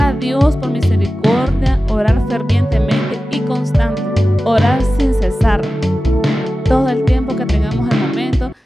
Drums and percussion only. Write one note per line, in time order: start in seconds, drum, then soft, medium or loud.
0.00 kick medium
0.22 closed hi-hat soft
0.41 kick loud
0.41 closed hi-hat medium
0.63 closed hi-hat soft
0.83 closed hi-hat medium
1.05 closed hi-hat soft
1.24 snare loud
1.24 closed hi-hat medium
1.46 closed hi-hat soft
1.66 kick medium
1.66 closed hi-hat medium
1.88 closed hi-hat soft
2.08 kick loud
2.08 closed hi-hat medium
2.30 closed hi-hat soft
2.49 closed hi-hat medium
2.72 closed hi-hat soft
2.91 snare loud
2.91 closed hi-hat medium
3.14 closed hi-hat soft
3.33 closed hi-hat medium
3.55 closed hi-hat soft
3.74 kick loud
3.74 closed hi-hat medium
3.97 closed hi-hat soft
4.16 closed hi-hat medium
4.39 closed hi-hat soft
4.58 snare loud
4.58 closed hi-hat medium
4.80 closed hi-hat soft
5.00 closed hi-hat medium
5.22 closed hi-hat soft
5.41 kick loud
5.41 closed hi-hat medium
5.63 snare soft
5.63 closed hi-hat soft
5.83 closed hi-hat medium
6.05 closed hi-hat soft
6.24 snare loud
6.24 closed hi-hat medium
6.47 closed hi-hat soft
6.66 kick medium
6.66 closed hi-hat medium
6.88 closed hi-hat soft
7.08 kick loud
7.08 closed hi-hat medium
7.30 closed hi-hat soft
7.49 closed hi-hat medium
7.71 closed hi-hat soft
7.91 snare loud
7.91 closed hi-hat medium
8.13 closed hi-hat soft
8.33 kick medium
8.33 closed hi-hat medium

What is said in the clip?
a Dios por misericordia, orar fervientemente y constante. Orar sin cesar. Todo el tiempo que tengamos el momento,